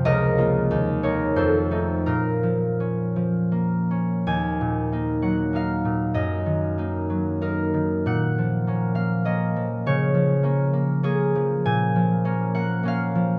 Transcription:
<<
  \new Staff \with { instrumentName = "Harp" } { \time 3/4 \key bes \minor \tempo 4 = 96 <bes' ees'' f''>4. <bes' des''>8 <a' c''>4 | <f' bes'>2. | \key ees \minor aes''4. ges''8 f''4 | ees''2 bes'4 |
ges''4. f''8 ees''4 | des''2 aes'4 | \key bes \minor aes''4. ges''8 f''4 | }
  \new Staff \with { instrumentName = "Harp" } { \time 3/4 \key bes \minor <des, f f'>8 <bes f'>8 ees,8 <bes ees'>8 f,8 <a ees'>8 | bes,8 f8 des'8 f8 bes8 des'8 | \key ees \minor ees,8 bes,8 <bes ees'>8 ges8 <bes ees'>8 bes,8 | ges,8 ees8 <bes ees'>8 ges8 <bes ees'>8 ees8 |
bes,8 f8 <bes des'>8 bes8 <bes des'>8 f8 | des8 f8 <bes des'>8 bes8 <bes des'>8 f8 | \key bes \minor bes,8 f8 <bes des'>8 bes8 <bes des'>8 f8 | }
>>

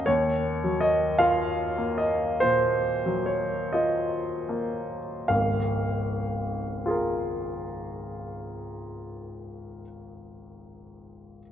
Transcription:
<<
  \new Staff \with { instrumentName = "Grand piano" } { \time 4/4 \key des \major \tempo 4 = 38 << { \tuplet 3/2 { des''4 ees''8 f''4 ees''8 c''4 des''8 } ees''4 | f''1 | } \\ { r1 | r4 <f' aes' bes'>2. | } >> }
  \new Staff \with { instrumentName = "Grand piano" } { \clef bass \time 4/4 \key des \major ees,8 ges8 f'8 bes8 bes,8 ges8 f'8 bes8 | <des,, aes,,>1 | }
>>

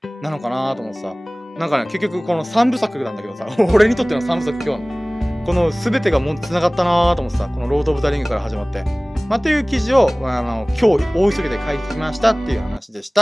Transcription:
<<
  \new Staff \with { instrumentName = "Tonewheel organ" } { \time 6/8 \key g \major \tempo 4. = 66 r2. | r2. | r2. | r2. |
r2. | r2. | <g fis'' b'' d'''>2. | }
  \new Staff \with { instrumentName = "Clean electric guitar" } { \time 6/8 \key g \major <g b'>8 fis'8 d'8 fis'8 b'8 d'8 | <a, c''>8 g'8 g8 g'8 c''8 g8 | <g fis'>8 b8 fis'8 d'8 fis'8 d'8 | <a, g'>8 g8 g'8 c'8 g'8 c'8 |
<b, g'>8 g8 g'8 d'8 g'8 d'8 | <c g'>8 g8 g'8 b8 g'8 b8 | <g fis'>8 b8 fis'8 d'8 fis'8 d'8 | }
  \new Staff \with { instrumentName = "Cello" } { \time 6/8 \key g \major r2. | r2. | g8 b4 a4. | g4. r4. |
r2. | r2. | e'8 d'4 b8 b4 | }
  \new Staff \with { instrumentName = "Upright bass" } { \clef bass \time 6/8 \key g \major r2. | r2. | g,,2~ g,,8 e,,8 | a,,2~ a,,8 fis,,8 |
b,,2~ b,,8 g,,8 | c,2~ c,8 d,8 | g,,2~ g,,8 e,,8 | }
  \new DrumStaff \with { instrumentName = "Drums" } \drummode { \time 6/8 r4. r4. | r4. r4. | <cymc bd>8 hh8 hh8 <hh ss>8 hh8 <hh bd>8 | <hh bd>8 hh8 <hh bd>8 <hh ss>8 hh8 <hh bd>8 |
<hh bd>8 hh8 hh8 <hh ss>8 hh8 <hh bd>8 | <hh bd>8 hh8 <hh bd>8 <hh ss>8 hh8 <hh bd>8 | <hh bd>8 hh8 hh8 <hh ss>8 hh8 <hh bd>8 | }
>>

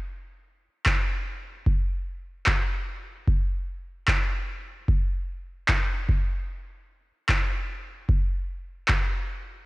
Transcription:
\new DrumStaff \with { instrumentName = "Drums" } \drummode { \time 4/4 \tempo 4 = 75 r4 <hc bd>4 bd4 <hc bd>4 | bd4 <hc bd>4 bd4 <hc bd>8 bd8 | r4 <hc bd>4 bd4 <hc bd>4 | }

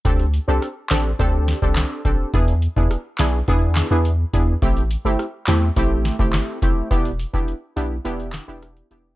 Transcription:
<<
  \new Staff \with { instrumentName = "Synth stab" } { \time 4/4 \key e \minor \tempo 4 = 105 <c' d' g' a'>16 r8 <c' d' g' a'>16 r8 <c' d' g' a'>16 r16 <c' d' g' a'>8. <c' d' g' a'>8. <c' d' g' a'>8 | <b d' e' gis'>16 r8 <b d' e' gis'>16 r8 <b d' e' gis'>16 r16 <b d' e' gis'>8. <b d' e' gis'>16 r8 <b d' e' gis'>16 r16 | <a c' e' g'>16 r8 <a c' e' g'>16 r8 <a c' e' g'>16 r16 <a c' e' g'>8. <a c' e' g'>8. <a c' e' g'>8 | <b d' e' g'>16 r8 <b d' e' g'>16 r8 <b d' e' g'>16 r16 <b d' e' g'>8. <b d' e' g'>8. <b d' e' g'>8 | }
  \new Staff \with { instrumentName = "Sub bass" } { \clef bass \time 4/4 \key e \minor d,8. c,16 r8 a,,8 d,8. c,8 r16 a,,16 r16 | e,8. e,16 r8 b,,8 e,8. e,8. e,8 | a,,8. g,,16 r8 e,8 a,,8. g,,8 r16 fis,,16 r16 | e,,8. e,,16 r8 b,,8 e,,8. e,,8. e,,8 | }
  \new DrumStaff \with { instrumentName = "Drums" } \drummode { \time 4/4 <hh bd>16 hh16 hh8 <hh ss>8 <hc hh sn>8 <hh bd>8 <hh sn>16 bd16 <hc hh sn>8 <hh bd>8 | <hh bd>16 hh16 hh16 bd16 <hh ss>8 <hc hh sn>8 <hh bd>8 <hc hh sn>8 hh8 <hh bd>8 | <hh bd>16 hh16 hh8 <hh ss>8 <hc hh sn>8 <hh bd>8 <hh sn>16 bd16 <hc hh sn>8 <hh bd>8 | <hh bd>16 hh16 hh16 bd16 hh8 hh8 hh16 hh16 <hc hh sn>8 <hh ss>16 hh16 hh8 | }
>>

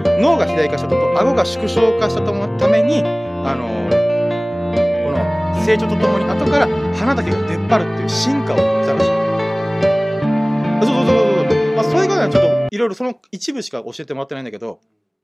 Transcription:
<<
  \new Staff \with { instrumentName = "Nylon-string guitar" } { \time 6/8 \key f \mixolydian \tempo 4. = 47 d''4 c''4 bes'4 | d''4. d''4 d''8~ | d''4 c''8 a'4 a'8~ | a'4 cis''8 cis''4 d''8~ |
d''4 c''8 a'4 d''8 | }
  \new Staff \with { instrumentName = "String section" } { \time 6/8 \key f \mixolydian r2. | r2. | <f, f ees' a'>2. | <a, cis e g'>2. |
<c' d' f'>2. | }
  \new Staff \with { instrumentName = "Harp" } { \time 6/8 \key f \mixolydian r2. | r2. | ees8 a8 c'2 | e8 a2~ a8 |
a8 a8 c'2 | }
  \new Staff \with { instrumentName = "Clean electric guitar" } { \clef bass \time 6/8 \key f \mixolydian << { f'16 c'16 f'8 bes8. c'16 f'4~ | f'16 d'16 f'8 bes8. d'16 f'8 bes8 | r4 a2 | <a g'>4 g'4 a'8 g'8 |
r4 c'2 | } \\ { f,8. c8 f16 f,8. c16 g,16 a,16 | bes,8. f,8 f16 bes,8. f,8 f16 | f,8 f4 ees,8 f,8 g,8 | a,8 a4 e4. |
d8 f4 ees8 d8 c8 | } >> }
>>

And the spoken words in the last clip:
脳が肥大化したとと顎が縮小化したためにあのこの成長とともに後から鼻だけが出っ張るっていう進化を経たらしい。あそうそうそうそうそう。まあそれがねちょっといろいろその一部しか教えてもらってないんだけど